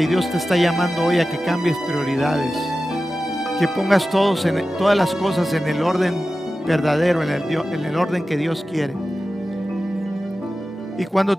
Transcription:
<<
  \new Staff \with { instrumentName = "Violin section" } { \time 3/4 \key e \dorian \tempo 4 = 82 g''2 b''4 | a''4 g''4. e''8 | cis''2 fis''4 | e''2~ e''8 r8 |
d''8 d''8 d''8 d''8 d''8 d''8 | }
  \new Staff \with { instrumentName = "Marimba" } { \time 3/4 \key e \dorian e'16 d''16 g'16 b'16 e'16 d''16 r16 b'16 e'16 d''16 d''16 r16 | e'16 d''16 g'16 b'16 e'16 d''16 r16 b'16 e'16 d''16 d''16 r16 | fis'16 e''16 a'16 cis''16 fis'16 e''16 r16 cis''16 fis'16 e''16 e''16 r16 | e'16 d''16 g'16 b'16 e'16 d''16 r16 b'16 e'16 d''16 d''16 r16 |
e'16 d''16 g'16 b'16 e'16 r16 g'16 g'16 e'16 g'16 g'16 d''16 | }
  \new Staff \with { instrumentName = "Ambient pad" } { \time 3/4 \key e \dorian << { <d b'>2.~ | <d b'>2. | <cis' a'>2. | <d' g'>2. |
<d' b'>2. | } \\ { e'2.~ | e'2. | e'2.~ | e'2. |
e'2. | } >> }
  \new Staff \with { instrumentName = "Cello" } { \time 3/4 \key e \dorian e'2 d'8 e'8 | cis'4 b8 d'8 e'8 g'8 | fis'8 e'8 e'4 fis'4 | g'4 g'8 a'8 e4 |
g2 a4 | }
  \new Staff \with { instrumentName = "Felt piano" } { \time 3/4 \key e \dorian e,16 b'16 e'16 b16 a16 b16 a16 b16 e'16 fis'16 e'16 b16 | e,16 b'16 e'16 b16 a16 b16 a16 b16 e'16 fis'16 e'16 b16 | fis,16 a'16 e'16 a16 g16 a16 g16 a16 e'16 fis'16 e'16 a16 | e,16 g'16 e'16 g16 fis16 g16 fis16 g16 e'16 fis'16 e'16 g16 |
e,4 b4 <d' e'>4 | }
>>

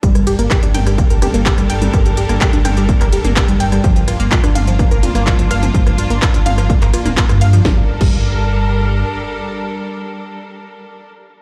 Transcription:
<<
  \new Staff \with { instrumentName = "String section" } { \time 4/4 \key g \minor \tempo 4 = 126 <g d' a' bes'>1~ | <g d' a' bes'>1 | <bes d' f'>1~ | <bes d' f'>1 |
<g d' a' bes'>1~ | <g d' a' bes'>1 | }
  \new Staff \with { instrumentName = "Synth pluck" } { \time 4/4 \key g \minor g16 g16 g'16 bes16 g'16 d'16 g''16 g16 bes16 bes'16 g'16 bes16 g'16 g16 g''16 g16 | g16 g16 g'16 bes16 g'16 d'16 g''16 g16 bes16 bes'16 g'16 bes16 g'16 g16 g''16 g16 | f16 f16 f'16 bes16 f'16 d'16 f''16 f16 bes16 bes'16 f'16 bes16 f'16 f16 f''16 f16 | f16 f16 f'16 bes16 f'16 d'16 f''16 f16 bes16 bes'16 f'16 bes16 f'16 f16 f''16 f16 |
g16 r8 g16 r2. | r1 | }
  \new Staff \with { instrumentName = "Analog synth bass" } { \clef bass \time 4/4 \key g \minor g,,8. g,,16 r8 g,,8. f,,8 g,,8 g,,8. | g,,8. g,,16 r8 g,,8. f,,8 g,,8 g,,8. | g,,8. g,,16 r8 g,,8. f,,8 g,,8 g,,8. | g,,8. g,,16 r8 g,,8. g,,16 r16 d,,8 g,8. |
g,,16 r8 g,,2~ g,,16 r4 | r1 | }
  \new DrumStaff \with { instrumentName = "Drums" } \drummode { \time 4/4 <hh bd>16 <hh ss>16 <hh cymr>16 hh16 <hc hh bd ss>16 hh16 <hh cymr toml>16 <hh ss>16 <hh bd>16 hh16 <hh cymr ss toml>16 hh16 <hc hh bd>16 <hh ss>16 <hh cymr>16 <hh toml>16 | <hh bd ss>16 hh16 <hh cymr>16 <hh ss>16 <hc hh bd>16 hh16 <hh cymr ss toml>16 hh16 <hh bd>16 <hc hh ss>16 <hh cymr>16 <hh toml>16 <hc hh bd ss>16 hh16 <hh cymr>16 <hh ss>16 | <hh bd>16 hh16 <hh cymr ss>16 hh16 <hc hh bd>16 <hh ss>16 <hh cymr toml>16 hh16 <hh bd ss>16 hh16 <hh cymr toml>16 <hh ss>16 <hc hh bd>16 hh16 <hh cymr ss>16 <hh toml>16 | <hh bd>16 <hh ss>16 <hh cymr>16 hh16 <hc hh bd ss>16 hh16 <hh cymr toml>16 <hh ss>16 <hh bd>16 <hc hh>16 <hh cymr ss>16 <hh toml>16 <hc hh bd>16 <hh ss>16 <hh cymr>16 hh16 |
<bd sn>8. <cymc bd>16 r4 r4 r4 | r4 r4 r4 r4 | }
>>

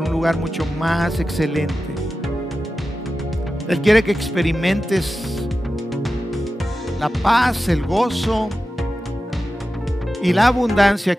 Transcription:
<<
  \new Staff \with { instrumentName = "Analog polysynth" } { \time 4/4 \key bes \minor \tempo 4 = 110 <des' ges' bes'>1 | <des' f' aes'>1~ | <des' f' aes'>1 | <c' f' bes'>1 |
<des' f' bes'>2.~ <des' f' bes'>8 <c' f' aes'>8 | }
  \new Staff \with { instrumentName = "String machine" } { \clef bass \time 4/4 \key bes \minor << { <des ges bes ges'>1 | <ees f des' f'>1~ | <ees f des' f'>1 | r1 |
r1 | } \\ { aes1~ | aes1~ | aes1 | r1 |
r1 | } >> }
  \new Staff \with { instrumentName = "FM bass" } { \clef bass \time 4/4 \key bes \minor ges,,16 r16 ges,,16 r16 ges,,16 r16 ges,,16 ges,,16 r16 ges,,16 r16 ges,16 ges,,16 r16 ges,,16 r16 | des,16 r16 des,16 r16 des,16 r16 des,16 des,16 r16 des,16 r16 des16 des,16 r16 des,16 r16 | des,16 r16 des,16 r16 des,16 r16 des,16 des,16 r16 des,16 r16 des16 des,16 r16 des,16 r16 | f,,16 r16 f,,16 r16 f,,16 r16 f,,16 f,,16 r16 f,,16 r16 f,16 f,,16 r16 f,,16 r16 |
bes,,16 r16 bes,,16 r16 bes,,16 r16 bes,,16 bes,,16 r16 bes,,16 r16 bes,16 bes,,16 r16 f,,8 | }
  \new DrumStaff \with { instrumentName = "Drums" } \drummode { \time 4/4 <hh bd>8 hh16 hh16 <hh bd sn>8 hh16 hh16 <hh bd>8 hh16 hh16 <hh bd sn>8 hho16 hh16 | <hh bd>8 hh16 hh16 <hh bd sn>8 hh16 hh16 <hh bd>8 hh16 hh16 <hh bd sn>8 hho16 hh16 | <hh bd>8 hh16 hh16 <hh bd sn>8 hh16 hh16 <hh bd>8 hh16 hh16 <hc hh bd sn>8 hho16 hh16 | <cymc hh bd>8 hh8 <hh bd sn>8 hh8 <hh bd>8 hh8 <hc hh bd sn>8 hh8 |
<hh bd>8 hh8 <hh bd sn>8 hh8 <hh bd>8 hh8 <hc hh bd sn>8 hh8 | }
>>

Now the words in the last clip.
un lugar mucho más excelente. Él quiere que experimentes la paz, el gozo y la abundancia